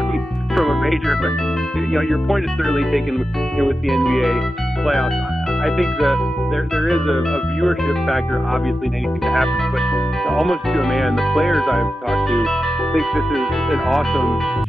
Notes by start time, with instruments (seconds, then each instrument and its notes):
Already playing: fingered electric bass B1, upright piano B3 E4 G4, clean electric guitar G4
0.15 clean electric guitar F#4
0.31 fingered electric bass B1
0.50 upright piano B3 E4 G4, clean electric guitar E4
0.67 fingered electric bass B1, upright piano B3 E4 G4
1.03 fingered electric bass A1, clean electric guitar E5
1.20 fingered electric bass E2, upright piano C4 E4 A4, clean electric guitar D5
1.39 upright piano C4 E4 A4, clean electric guitar E5
1.57 clean electric guitar C5
1.74 fingered electric bass E2, clean electric guitar A4
1.92 upright piano C4 E4 A4
2.10 fingered electric bass C2, upright piano C4 E4 A4
2.46 fingered electric bass D2, clean electric guitar F#4
2.63 fingered electric bass A1, upright piano D4 F#4 A4, clean electric guitar A4
2.81 upright piano D4 F#4 A4, clean electric guitar B4
2.99 clean electric guitar A4
3.17 fingered electric bass A1
3.34 upright piano D4 F#4 A4, clean electric guitar F#4
3.52 fingered electric bass F#1, upright piano D4 F#4 A4
3.70 fingered electric bass E1
3.87 fingered electric bass E2, clean electric guitar B4
4.05 fingered electric bass B1, upright piano E4 G4 B4, clean electric guitar D5
4.22 upright piano E4 G4 B4, clean electric guitar E5
4.41 clean electric guitar E5
4.58 fingered electric bass B1, clean electric guitar F#5
4.75 upright piano E4 G4 B4, clean electric guitar E5
4.94 fingered electric bass B1, upright piano E4 G4 B4, clean electric guitar G5
5.11 clean electric guitar F#5
5.29 fingered electric bass E2
5.46 fingered electric bass B1, upright piano E4 G4 B4, clean electric guitar E5
5.67 upright piano E4 G4 B4
5.83 clean electric guitar E5
6.00 fingered electric bass B1, clean electric guitar B4
6.19 upright piano E4 G4 B4
6.37 fingered electric bass B1, upright piano E4 G4 B4
6.71 fingered electric bass A1, clean electric guitar E5
6.90 fingered electric bass E2, upright piano E4 A4 C5, clean electric guitar D5
7.07 upright piano E4 A4 C5
7.25 clean electric guitar E5
7.43 fingered electric bass E2
7.61 upright piano E4 A4 C5
7.77 fingered electric bass E2, upright piano E4 A4 C5, clean electric guitar C5
7.96 clean electric guitar G4
8.14 fingered electric bass E1
8.31 fingered electric bass B1, upright piano E4 G4 B4
8.51 upright piano E4 G4 B4
8.85 fingered electric bass B1
9.04 fingered electric bass E2, upright piano E4 G4 B4
9.22 fingered electric bass D2, upright piano E4 G4 B4, clean electric guitar G4 B4
9.40 fingered electric bass B1, clean electric guitar B4 D5
9.58 fingered electric bass B1, clean electric guitar B4 E5
9.77 clean electric guitar B4 D5
9.92 upright piano D4 F#4 B4
10.13 clean electric guitar G4 B4
10.28 fingered electric bass D2, upright piano D4 F#4 B4
10.48 clean electric guitar G4 B4
10.64 fingered electric bass A1, upright piano D4 F#4 B4, clean electric guitar F#4 A4
10.83 clean electric guitar D4 G4
11.00 fingered electric bass G1
11.17 clean electric guitar G4 B4
11.36 upright piano D4 G4 B4
11.54 clean electric guitar G4 B4
11.71 fingered electric bass B1, upright piano D4 G4 B4
12.07 fingered electric bass G1, upright piano D4 G4 B4, clean electric guitar G4 B4
12.27 clean electric guitar B4 D5
12.42 fingered electric bass E1, clean electric guitar B4 E5
12.62 clean electric guitar B4 D5
12.79 upright piano E4 G4 B4
12.99 clean electric guitar G4 B4
13.13 fingered electric bass G1, upright piano E4 G4 B4
13.34 clean electric guitar G4 B4
13.49 fingered electric bass E1, upright piano E4 G4 B4, clean electric guitar E4 A4
13.70 clean electric guitar E4 G4
13.84 fingered electric bass E1
14.04 clean electric guitar G4 B4
14.20 upright piano E4 G4 A4
14.40 clean electric guitar G4 B4
14.56 fingered electric bass G1, upright piano E4 G4 B4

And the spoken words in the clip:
from from a major, but you know, your point is certainly taken. You know, with the NBA playoffs, I, I think the there there is a, a viewership factor, obviously, in anything that happens. But almost to a man, the players I've talked to think this is an awesome mm-hmm.